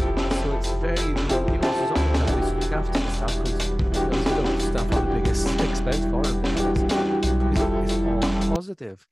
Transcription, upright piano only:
Already playing: F3 E4 G4 A4 C5
1.28 F3 E4 G4
1.32 C5
1.61 F3 E4 G4
1.65 C5
2.25 E3 D4
2.30 F#4 G4
3.92 E3 D4 F#4 G4
4.25 E3 D4 F#4
4.29 G4
4.89 E3 D4
4.94 F#4 G4
6.55 E3 D4 F#4
6.59 G4
6.88 E3 D4 F#4 G4
7.53 F3 E4
7.58 G4 A4

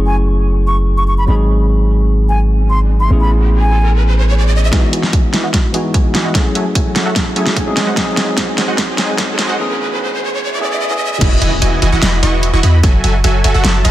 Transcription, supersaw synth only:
4.73 E3 E4 F#4 D#5 G#5
4.93 E3 E4 F#4 D#5 G#5
5.13 E3 E4 F#4 D#5 G#5
5.33 E3 E4 F#4 D#5 G#5
5.44 E3 E4 F#4 D#5 F#5
5.54 E3 E4 F#4 B5
5.74 E3 E4 F#4 D#5 G#5
5.94 E3 E4 F#4 D#5 G#5
6.15 E3 E4 F#4 D#5 G#5
6.25 E3 E4 F#4 D#5 F#5
6.35 F#3 F#4 A4 E5 G#5
6.55 F#3 F#4 A4 E5 G#5
6.75 F#3 F#4 A4 E5 G#5
6.96 F#3 F#4 A4 E5 G#5
7.06 F#3 F#4 A4 E5 F#5
7.16 F#3 F#4 A4 E5 A5
7.36 F#3 F#4 A4 E5 G#5
7.56 F#3 F#4 A4 E5 G#5
7.77 G#3 F#4 C5 D#5 G#5
7.87 G#3 F#4 C5 D#5 F#5
7.97 G#3 F#4 C5 D#5 G#5
8.17 G#3 F#4 C5 D#5 G#5
8.38 G#3 F#4 C5 D#5 G#5
8.58 G#3 F#4 C5 D#5 G#5
8.68 G#3 F#4 C5 D#5 F#5
8.78 G#3 C5 C6
8.98 G#3 F#4 C5 D#5 G#5
9.19 G#3 F#4 C5 D#5 G#5
9.39 G#3 F#4 C5 D#5 G#5
9.49 G#3 F#4 C5 D#5 F#5
11.21 E3 E4 F#4 D#5 G#5
11.41 E3 E4 F#4 D#5 G#5
11.62 E3 E4 F#4 D#5 G#5
11.82 E3 E4 F#4 D#5 G#5
11.92 E3 E4 F#4 D#5 F#5
12.03 E3 E4 F#4 D#5 B5
12.23 E3 E4 F#4 D#5 C#6
12.53 E3 E4 F#4 D#5 C#6
12.63 E3 E4 F#4 D#5 B5
12.83 F#3 F#4 A4 E5 G#5
13.04 F#3 F#4 A4 E5 G#5
13.24 F#3 F#4 A4 E5 G#5
13.44 F#3 F#4 A4 E5 G#5
13.54 F#3 F#4 A4 E5 F#5
13.64 F#3 F#4 A4 E5 A5
13.85 F#3 F#4 A4 E5 B5

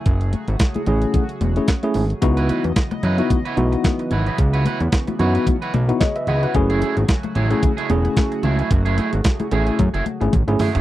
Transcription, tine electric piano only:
0.75 E4 G#4
0.87 A3 C#4 E4 G#4
1.57 A3 C#4 E4 G#4
1.83 A3 C#4 E4 G#4
2.22 B3 D#4 E4 F#4
3.18 B3 D#4 E4 F#4
3.57 B3 D#4 E4 F#4
5.07 E4 F#4
5.19 B3 D#4 E4 F#4
5.88 B3 D#4 E4 F#4
6.00 G#4 C#5 D#5
6.16 B4 E5
6.28 G#4 D#5 F#5
6.43 F#4 B4
6.55 A3 C#4 E4 G#4
7.51 A3 C#4 E4 G#4
7.90 A3 C#4 E4 G#4
9.40 E4 G#4
9.52 A3 C#4 E4 G#4
10.21 A3 C#4 E4 G#4
10.48 A3 C#4 E4 G#4

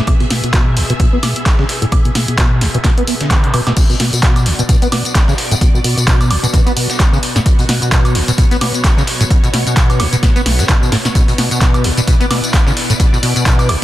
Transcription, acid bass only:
0.07 B2
0.20 B2
0.30 B2
0.43 B2
0.53 B2
0.76 B1
0.90 B2
1.00 B2
1.13 B3
1.23 B2
1.59 C#3
1.82 A2
1.92 B2
2.05 B2
2.15 B2
2.28 B2
2.38 B2
2.61 B1
2.74 B2
2.84 B2
2.97 B3
3.08 B3
3.21 D3
3.44 B2
3.54 B2
3.67 B2
3.77 B2
3.90 B2
4.00 B2
4.13 B2
4.23 B2
4.46 B1
4.59 B2
4.69 B2
4.82 B3
4.92 B2
5.28 C#3
5.51 A2
5.61 B2
5.74 B2
5.84 B2
5.97 B2
6.07 B2
6.30 B1
6.43 B2
6.53 B2
6.66 B3
6.76 B2
7.13 C#3
7.36 A2
7.46 B2
7.59 B2
7.69 B2
7.82 B2
7.92 B2
8.15 B1
8.28 B2
8.38 B2
8.51 B3
8.61 B2
8.97 C#3
9.20 A2
9.30 B2
9.43 B2
9.53 B2
9.67 B2
9.77 B2
10.00 B1
10.13 B2
10.23 B2
10.36 B3
10.46 B1
10.59 B2
10.69 B2
10.82 B2
10.92 A2
11.05 B2
11.15 B2
11.28 B2
11.38 B2
11.51 B2
11.61 B2
11.84 B1
11.97 B2
12.07 B2
12.20 B3
12.30 B2
12.67 C#3
12.90 A2
13.00 B2
13.13 B2
13.23 B2
13.36 B2
13.46 B2
13.69 B1

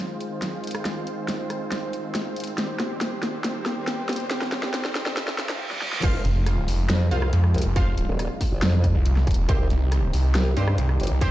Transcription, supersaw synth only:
Already playing: D#3 G#3 C4 F4 C5
2.58 D#3 G3 G4 C5
6.03 C3 F3 G#3 D#4 F4
9.49 D#3 G3 G4

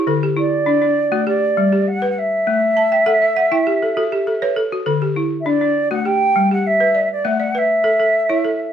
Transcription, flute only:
0.38 D5
1.28 D5
1.87 F#5
2.10 F#5
2.18 E5
5.40 E5
5.45 D5
5.91 F#5
6.06 G5
6.52 F#5
6.66 E5
7.12 D5
7.27 F#5
7.58 E5

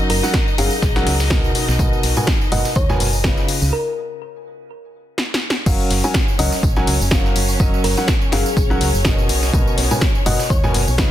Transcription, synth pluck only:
0.10 A#4
0.58 G#4
2.52 D#5
2.76 C#5
3.73 A#4
6.39 D#5
7.84 A#4
8.33 G#4
10.26 D#5
10.50 C#5

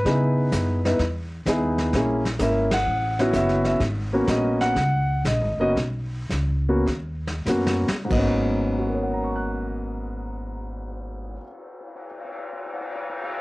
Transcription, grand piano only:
0.05 B3 D#4 E4 G#4 B4
0.85 B3 D#4 E4 B4
1.47 B3 D#4 E4 G#4
1.95 A#3 C#4 E4 G#4
2.40 A#3 C#4 E4 A#4 E5
2.73 F#5
3.20 B3 C#4 E4 F#4
3.36 E5
3.66 E5
4.13 A#3 B3 C#4 F#4
4.29 D#5
4.61 F#5
5.27 D#5
5.60 A#3 B3 C#4 F#4 D#5
6.69 A#3 B3 C#4 F#4
7.48 A#3 B3 C#4 F#4
8.05 G#2 F#3
8.11 A#3 B3 D#5
8.17 C#4
8.78 F#4
8.86 A#4
8.94 C#5
9.03 F#5
9.13 A#5
9.24 C#6
9.36 F#6

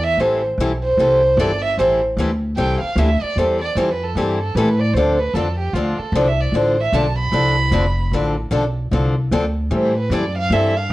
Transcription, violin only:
0.04 E5
0.20 C5
0.83 C5
1.38 D5
1.62 E5
1.78 C5
2.56 G5
2.81 F5
2.98 E5
3.22 D5
3.38 C5
3.61 D5
3.77 C5
3.91 B4
4.03 A4
4.17 G4
4.40 A4
4.55 B4
4.79 D5
4.93 C5
5.19 B4
5.34 A4
5.58 G4
5.74 F4
5.98 A4
6.14 C5
6.27 E5
6.41 D5
6.55 C5
6.80 E5
6.94 A5
7.18 B5
9.72 C5
9.98 B4
10.12 D5
10.38 F5
10.52 E5
10.77 F5

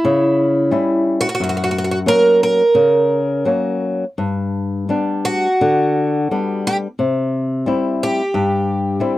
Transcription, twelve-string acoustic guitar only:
Already playing: E4
1.21 F#4
1.29 F#4
1.35 F#4
1.44 F#4
1.49 F#4
1.57 F#4
1.64 F#4
1.71 F#4
1.78 F#4
1.84 F#4
1.91 F#4
2.08 A#4
2.43 A#4
5.25 F#4
6.67 G4
8.03 G4

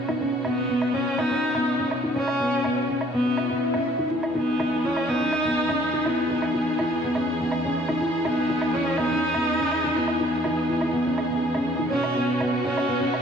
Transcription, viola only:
0.46 B3
0.95 C#4
1.19 D#4
2.15 C#4
3.13 B3
4.36 B3
4.85 C#4
5.09 D#4
6.06 B3
6.55 B3
8.26 B3
8.74 C#4
8.97 D#4
9.96 B3
10.43 B3
11.91 C#4
12.64 C#4

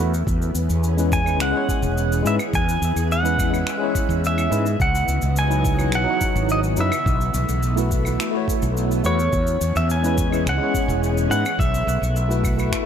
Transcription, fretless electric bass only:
Already playing: E2
0.27 E2
0.55 E2
0.70 E2
1.40 C#2
1.82 E1
2.25 G#2
2.53 E2
2.82 E2
2.96 E2
4.09 E2
4.51 G#2
4.80 C#2
5.08 C#2
5.23 C#2
5.93 B1
6.36 G#1
6.78 F#2
7.06 B1
7.34 B1
7.49 B1
8.63 B1
9.04 E2
9.33 E2
9.61 E2
9.76 E2
10.46 C#2
10.88 E1
11.30 G#2
11.59 B1
11.87 B1
12.02 B1

